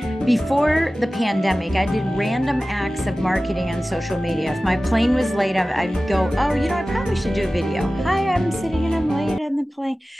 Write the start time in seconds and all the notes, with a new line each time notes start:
Already playing: F#5
0.02 D2 D3 A3 C4 F#4 A4, short guiro, maracas
0.20 B1 A3 C4 D4 F#4 D5, low bongo, short guiro, maracas
0.38 E2 B2 D3 G3 B3 E4 E5, high bongo, long guiro, maracas
0.56 G4 E5 G5, maracas
0.67 E2
0.76 high bongo, short guiro, maracas
0.94 B3 B4, short guiro, maracas
1.12 G5, muted nylon-string guitar stroke, high bongo, long guiro, maracas
1.30 D3 G3 B3 D4 E4 D5 E5
1.50 E2 D3 G3 B3 E4, high bongo, low bongo, short guiro, maracas
1.68 D2 D3 G3 B3 E4 G4, short guiro, maracas
1.86 C2 C3 D#3 G3 A3 C4 G4 G5, high bongo, long guiro, maracas
2.05 D#4 D#5 G5, high bongo
2.14 C2
2.24 C4 C5, high bongo, short guiro, maracas
2.42 G4 G5 A5, high bongo, short guiro, maracas
2.60 C6, muted nylon-string guitar stroke, high bongo, long guiro, maracas
2.80 D#3 A3 C4 D#4 G4 D#5 G5
2.98 C2 D#3 A3 C4 G4 C5, high bongo, low bongo, short guiro, maracas
3.16 B1 D#3 A3 C4 E4 G4 E5, short guiro, maracas
3.35 A1 E3 G3 C4 E4 E5, high bongo, long guiro, maracas
3.54 G4 E5 G5
3.63 A1
3.72 high bongo, short guiro, maracas
3.91 C4 C5 G5, short guiro, maracas
4.09 muted nylon-string guitar stroke, high bongo, long guiro, maracas
4.28 G3 C4 E4 E5, maracas
4.46 A1 E3 G3 C4 E4 A5, high bongo, low bongo, short guiro, maracas
4.64 C2 F#3 G3 C4 E4 F#4 D5, short guiro, maracas
4.84 D2 D3 F#3 A3 D4 F#4, high bongo, long guiro, maracas
5.02 D4 D5 F#5, high bongo
5.11 D2
5.20 A3 A4 D5, high bongo, short guiro, maracas
5.39 F#4 C5 F#5, high bongo, short guiro, maracas
5.57 B4, muted nylon-string guitar stroke, high bongo, long guiro, maracas
5.75 A3 D4 F#4 A4 D5
5.94 D2 D3 A3 D4 F#4 A4 D5, high bongo, low bongo, short guiro, maracas
6.12 D2 A3 D4 F#4 D5, high bongo, short guiro, maracas
6.31 G1 G3 B3 F#4 D5, cowbell, long guiro, maracas
6.50 F#1 B3 B4 D5, maracas
6.60 D2
6.68 G3 G4 A4 G5, cowbell, short guiro, maracas
6.87 F#1 G3 B3 F#4 G4 B4 G5, cowbell, short guiro, maracas
7.05 E1 A4, muted nylon-string guitar stroke, cowbell, long guiro, maracas
7.24 E1 D3 G3 B3 E4 G4 B4 D5
7.43 D3 G3 B3 E4, cowbell, short guiro, maracas
7.52 E2
7.61 G3 G4 G5, cowbell, short guiro, maracas
7.79 A1 E3 G3 C4 E4 G4 G5, cowbell, long guiro, maracas
7.98 G1 C4 C5 E5
8.08 E2
8.17 cowbell, short guiro, maracas
8.35 A2 F#3 G3 C4 E4 F#4 F#5, cowbell, short guiro, maracas
8.54 D2, muted nylon-string guitar stroke, cowbell, long guiro, maracas
8.72 D2 A3 C4 F#4 A4 C5
8.91 D3 A3 C4 F#4, cowbell, short guiro, maracas
9.00 A1
9.09 G3 G5, short guiro, maracas
9.27 G1 G3 B3 F#4, cowbell, long guiro, maracas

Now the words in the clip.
before the pandemic, I did random acts of marketing on social media. If my plane was late, I, would go, Oh, you know, I probably should do a video. Hi, I'm sitting and I'm late on the plane.